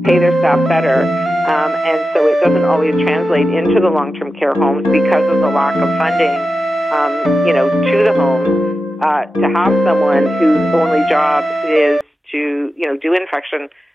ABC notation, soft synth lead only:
X:1
M:4/4
L:1/16
Q:"Swing 16ths" 1/4=100
K:F
V:1 name="Soft synth lead"
c4 e4 f2 e4 d2 | c2 A A6 z6 z | c4 e4 f2 e6 | d4 c6 z6 |
c4 e4 f2 e4 d2 |]